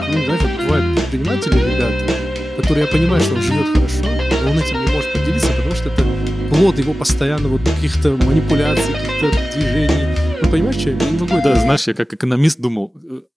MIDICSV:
0, 0, Header, 1, 5, 480
1, 0, Start_track
1, 0, Key_signature, -3, "minor"
1, 0, Tempo, 557103
1, 1313, Time_signature, 4, 2, 24, 8
1, 10139, End_track
2, 0, Start_track
2, 0, Title_t, "Electric slide guitar"
2, 0, Program_c, 0, 29
2, 21, Note_on_c, 0, 75, 91
2, 122, Note_off_c, 0, 75, 0
2, 139, Note_on_c, 0, 72, 90
2, 245, Note_off_c, 0, 72, 0
2, 255, Note_on_c, 0, 70, 86
2, 360, Note_off_c, 0, 70, 0
2, 383, Note_on_c, 0, 67, 72
2, 487, Note_off_c, 0, 67, 0
2, 507, Note_on_c, 0, 65, 80
2, 606, Note_off_c, 0, 65, 0
2, 625, Note_on_c, 0, 65, 92
2, 842, Note_off_c, 0, 65, 0
2, 1100, Note_on_c, 0, 67, 103
2, 1205, Note_off_c, 0, 67, 0
2, 1227, Note_on_c, 0, 70, 80
2, 1326, Note_off_c, 0, 70, 0
2, 1348, Note_on_c, 0, 72, 88
2, 2263, Note_off_c, 0, 72, 0
2, 2301, Note_on_c, 0, 75, 82
2, 2406, Note_off_c, 0, 75, 0
2, 2424, Note_on_c, 0, 72, 91
2, 2643, Note_off_c, 0, 72, 0
2, 2662, Note_on_c, 0, 67, 75
2, 2882, Note_off_c, 0, 67, 0
2, 2896, Note_on_c, 0, 65, 75
2, 3001, Note_off_c, 0, 65, 0
2, 3026, Note_on_c, 0, 63, 86
2, 3244, Note_off_c, 0, 63, 0
2, 3499, Note_on_c, 0, 75, 98
2, 3606, Note_off_c, 0, 75, 0
2, 3611, Note_on_c, 0, 72, 92
2, 3719, Note_off_c, 0, 72, 0
2, 3725, Note_on_c, 0, 70, 91
2, 3839, Note_off_c, 0, 70, 0
2, 3848, Note_on_c, 0, 75, 93
2, 3957, Note_off_c, 0, 75, 0
2, 3970, Note_on_c, 0, 72, 88
2, 4081, Note_off_c, 0, 72, 0
2, 4088, Note_on_c, 0, 70, 76
2, 4198, Note_off_c, 0, 70, 0
2, 4212, Note_on_c, 0, 72, 90
2, 5610, Note_off_c, 0, 72, 0
2, 7333, Note_on_c, 0, 75, 100
2, 7444, Note_off_c, 0, 75, 0
2, 7456, Note_on_c, 0, 72, 88
2, 7562, Note_off_c, 0, 72, 0
2, 7571, Note_on_c, 0, 70, 81
2, 7683, Note_off_c, 0, 70, 0
2, 7706, Note_on_c, 0, 75, 89
2, 7808, Note_off_c, 0, 75, 0
2, 7829, Note_on_c, 0, 72, 80
2, 7932, Note_off_c, 0, 72, 0
2, 7957, Note_on_c, 0, 70, 76
2, 8053, Note_off_c, 0, 70, 0
2, 8074, Note_on_c, 0, 75, 96
2, 8987, Note_off_c, 0, 75, 0
2, 9743, Note_on_c, 0, 77, 97
2, 10139, Note_off_c, 0, 77, 0
2, 10139, End_track
3, 0, Start_track
3, 0, Title_t, "Reed electric piano"
3, 0, Program_c, 1, 4
3, 0, Note_on_c, 1, 56, 71
3, 0, Note_on_c, 1, 60, 70
3, 0, Note_on_c, 1, 63, 69
3, 0, Note_on_c, 1, 67, 83
3, 1274, Note_off_c, 1, 56, 0
3, 1276, Note_off_c, 1, 60, 0
3, 1279, Note_off_c, 1, 63, 0
3, 1281, Note_off_c, 1, 67, 0
3, 1304, Note_on_c, 1, 58, 72
3, 1309, Note_on_c, 1, 62, 61
3, 1310, Note_on_c, 1, 63, 55
3, 1315, Note_on_c, 1, 67, 76
3, 3196, Note_off_c, 1, 58, 0
3, 3198, Note_off_c, 1, 62, 0
3, 3199, Note_off_c, 1, 63, 0
3, 3202, Note_off_c, 1, 67, 0
3, 3223, Note_on_c, 1, 58, 63
3, 3229, Note_on_c, 1, 62, 63
3, 3233, Note_on_c, 1, 63, 55
3, 3236, Note_on_c, 1, 67, 70
3, 5116, Note_off_c, 1, 58, 0
3, 5120, Note_off_c, 1, 62, 0
3, 5122, Note_off_c, 1, 63, 0
3, 5123, Note_off_c, 1, 67, 0
3, 5148, Note_on_c, 1, 58, 72
3, 5150, Note_on_c, 1, 60, 64
3, 5152, Note_on_c, 1, 63, 70
3, 5156, Note_on_c, 1, 66, 89
3, 7038, Note_off_c, 1, 58, 0
3, 7040, Note_off_c, 1, 60, 0
3, 7041, Note_off_c, 1, 63, 0
3, 7043, Note_off_c, 1, 66, 0
3, 7063, Note_on_c, 1, 58, 82
3, 7068, Note_on_c, 1, 60, 69
3, 7069, Note_on_c, 1, 63, 76
3, 7075, Note_on_c, 1, 66, 82
3, 8480, Note_off_c, 1, 58, 0
3, 8483, Note_off_c, 1, 60, 0
3, 8484, Note_off_c, 1, 63, 0
3, 8487, Note_off_c, 1, 66, 0
3, 8507, Note_on_c, 1, 58, 42
3, 8510, Note_on_c, 1, 60, 40
3, 8514, Note_on_c, 1, 63, 41
3, 8515, Note_on_c, 1, 66, 50
3, 8987, Note_on_c, 1, 56, 72
3, 8989, Note_on_c, 1, 59, 70
3, 8992, Note_off_c, 1, 58, 0
3, 8993, Note_off_c, 1, 60, 0
3, 8995, Note_off_c, 1, 63, 0
3, 8995, Note_off_c, 1, 66, 0
3, 8996, Note_on_c, 1, 62, 72
3, 8997, Note_on_c, 1, 65, 91
3, 10139, Note_off_c, 1, 56, 0
3, 10139, Note_off_c, 1, 59, 0
3, 10139, Note_off_c, 1, 62, 0
3, 10139, Note_off_c, 1, 65, 0
3, 10139, End_track
4, 0, Start_track
4, 0, Title_t, "Fingered electric bass"
4, 0, Program_c, 2, 33
4, 0, Note_on_c, 2, 41, 95
4, 245, Note_off_c, 2, 41, 0
4, 591, Note_on_c, 2, 41, 89
4, 832, Note_off_c, 2, 41, 0
4, 832, Note_on_c, 2, 36, 115
4, 1046, Note_off_c, 2, 36, 0
4, 1075, Note_on_c, 2, 43, 80
4, 1183, Note_off_c, 2, 43, 0
4, 1312, Note_on_c, 2, 36, 104
4, 2167, Note_off_c, 2, 36, 0
4, 2514, Note_on_c, 2, 36, 84
4, 2754, Note_off_c, 2, 36, 0
4, 2754, Note_on_c, 2, 43, 120
4, 2968, Note_off_c, 2, 43, 0
4, 2994, Note_on_c, 2, 43, 84
4, 3103, Note_off_c, 2, 43, 0
4, 3233, Note_on_c, 2, 36, 105
4, 4088, Note_off_c, 2, 36, 0
4, 4437, Note_on_c, 2, 38, 82
4, 4653, Note_off_c, 2, 38, 0
4, 4678, Note_on_c, 2, 36, 96
4, 4894, Note_off_c, 2, 36, 0
4, 4920, Note_on_c, 2, 34, 86
4, 5135, Note_off_c, 2, 34, 0
4, 5158, Note_on_c, 2, 32, 100
4, 6011, Note_off_c, 2, 32, 0
4, 6358, Note_on_c, 2, 32, 84
4, 6597, Note_off_c, 2, 32, 0
4, 6597, Note_on_c, 2, 39, 113
4, 6811, Note_off_c, 2, 39, 0
4, 6839, Note_on_c, 2, 39, 81
4, 6947, Note_off_c, 2, 39, 0
4, 7076, Note_on_c, 2, 32, 107
4, 7930, Note_off_c, 2, 32, 0
4, 8279, Note_on_c, 2, 32, 91
4, 8519, Note_off_c, 2, 32, 0
4, 8519, Note_on_c, 2, 39, 107
4, 8731, Note_off_c, 2, 39, 0
4, 8758, Note_on_c, 2, 39, 88
4, 8866, Note_off_c, 2, 39, 0
4, 8997, Note_on_c, 2, 31, 94
4, 9849, Note_off_c, 2, 31, 0
4, 10139, End_track
5, 0, Start_track
5, 0, Title_t, "Drums"
5, 106, Note_on_c, 9, 51, 59
5, 193, Note_off_c, 9, 51, 0
5, 345, Note_on_c, 9, 51, 85
5, 348, Note_on_c, 9, 36, 91
5, 431, Note_off_c, 9, 51, 0
5, 434, Note_off_c, 9, 36, 0
5, 591, Note_on_c, 9, 51, 54
5, 677, Note_off_c, 9, 51, 0
5, 831, Note_on_c, 9, 51, 78
5, 836, Note_on_c, 9, 38, 125
5, 918, Note_off_c, 9, 51, 0
5, 922, Note_off_c, 9, 38, 0
5, 1073, Note_on_c, 9, 51, 58
5, 1159, Note_off_c, 9, 51, 0
5, 1307, Note_on_c, 9, 51, 84
5, 1309, Note_on_c, 9, 36, 105
5, 1394, Note_off_c, 9, 51, 0
5, 1396, Note_off_c, 9, 36, 0
5, 1553, Note_on_c, 9, 51, 54
5, 1640, Note_off_c, 9, 51, 0
5, 1791, Note_on_c, 9, 51, 78
5, 1795, Note_on_c, 9, 38, 102
5, 1877, Note_off_c, 9, 51, 0
5, 1882, Note_off_c, 9, 38, 0
5, 2029, Note_on_c, 9, 51, 64
5, 2116, Note_off_c, 9, 51, 0
5, 2269, Note_on_c, 9, 36, 86
5, 2270, Note_on_c, 9, 51, 85
5, 2356, Note_off_c, 9, 36, 0
5, 2356, Note_off_c, 9, 51, 0
5, 2509, Note_on_c, 9, 51, 60
5, 2595, Note_off_c, 9, 51, 0
5, 2752, Note_on_c, 9, 51, 80
5, 2756, Note_on_c, 9, 38, 111
5, 2838, Note_off_c, 9, 51, 0
5, 2842, Note_off_c, 9, 38, 0
5, 2991, Note_on_c, 9, 51, 66
5, 3077, Note_off_c, 9, 51, 0
5, 3231, Note_on_c, 9, 36, 100
5, 3231, Note_on_c, 9, 51, 82
5, 3317, Note_off_c, 9, 51, 0
5, 3318, Note_off_c, 9, 36, 0
5, 3472, Note_on_c, 9, 51, 59
5, 3558, Note_off_c, 9, 51, 0
5, 3711, Note_on_c, 9, 51, 85
5, 3716, Note_on_c, 9, 38, 107
5, 3797, Note_off_c, 9, 51, 0
5, 3802, Note_off_c, 9, 38, 0
5, 3955, Note_on_c, 9, 51, 62
5, 4041, Note_off_c, 9, 51, 0
5, 4193, Note_on_c, 9, 36, 84
5, 4195, Note_on_c, 9, 51, 96
5, 4280, Note_off_c, 9, 36, 0
5, 4281, Note_off_c, 9, 51, 0
5, 4436, Note_on_c, 9, 51, 64
5, 4522, Note_off_c, 9, 51, 0
5, 4674, Note_on_c, 9, 51, 92
5, 4679, Note_on_c, 9, 38, 113
5, 4761, Note_off_c, 9, 51, 0
5, 4765, Note_off_c, 9, 38, 0
5, 4916, Note_on_c, 9, 51, 61
5, 5002, Note_off_c, 9, 51, 0
5, 5155, Note_on_c, 9, 36, 111
5, 5158, Note_on_c, 9, 51, 74
5, 5241, Note_off_c, 9, 36, 0
5, 5244, Note_off_c, 9, 51, 0
5, 5397, Note_on_c, 9, 51, 57
5, 5483, Note_off_c, 9, 51, 0
5, 5633, Note_on_c, 9, 51, 84
5, 5637, Note_on_c, 9, 38, 99
5, 5719, Note_off_c, 9, 51, 0
5, 5723, Note_off_c, 9, 38, 0
5, 5876, Note_on_c, 9, 51, 59
5, 5962, Note_off_c, 9, 51, 0
5, 6112, Note_on_c, 9, 36, 80
5, 6112, Note_on_c, 9, 51, 81
5, 6198, Note_off_c, 9, 36, 0
5, 6198, Note_off_c, 9, 51, 0
5, 6354, Note_on_c, 9, 51, 59
5, 6440, Note_off_c, 9, 51, 0
5, 6595, Note_on_c, 9, 51, 82
5, 6600, Note_on_c, 9, 38, 106
5, 6682, Note_off_c, 9, 51, 0
5, 6686, Note_off_c, 9, 38, 0
5, 6835, Note_on_c, 9, 51, 66
5, 6921, Note_off_c, 9, 51, 0
5, 7074, Note_on_c, 9, 36, 106
5, 7076, Note_on_c, 9, 51, 83
5, 7160, Note_off_c, 9, 36, 0
5, 7163, Note_off_c, 9, 51, 0
5, 7318, Note_on_c, 9, 51, 65
5, 7404, Note_off_c, 9, 51, 0
5, 7552, Note_on_c, 9, 51, 93
5, 7556, Note_on_c, 9, 38, 114
5, 7638, Note_off_c, 9, 51, 0
5, 7643, Note_off_c, 9, 38, 0
5, 7795, Note_on_c, 9, 51, 64
5, 7881, Note_off_c, 9, 51, 0
5, 8034, Note_on_c, 9, 36, 90
5, 8037, Note_on_c, 9, 51, 96
5, 8120, Note_off_c, 9, 36, 0
5, 8123, Note_off_c, 9, 51, 0
5, 8276, Note_on_c, 9, 51, 66
5, 8363, Note_off_c, 9, 51, 0
5, 8518, Note_on_c, 9, 51, 79
5, 8522, Note_on_c, 9, 38, 125
5, 8604, Note_off_c, 9, 51, 0
5, 8608, Note_off_c, 9, 38, 0
5, 8755, Note_on_c, 9, 51, 65
5, 8841, Note_off_c, 9, 51, 0
5, 8995, Note_on_c, 9, 36, 120
5, 8996, Note_on_c, 9, 51, 79
5, 9081, Note_off_c, 9, 36, 0
5, 9082, Note_off_c, 9, 51, 0
5, 9238, Note_on_c, 9, 51, 59
5, 9324, Note_off_c, 9, 51, 0
5, 9477, Note_on_c, 9, 51, 82
5, 9481, Note_on_c, 9, 38, 123
5, 9563, Note_off_c, 9, 51, 0
5, 9567, Note_off_c, 9, 38, 0
5, 9718, Note_on_c, 9, 51, 62
5, 9805, Note_off_c, 9, 51, 0
5, 9953, Note_on_c, 9, 51, 90
5, 9954, Note_on_c, 9, 36, 81
5, 10039, Note_off_c, 9, 51, 0
5, 10040, Note_off_c, 9, 36, 0
5, 10139, End_track
0, 0, End_of_file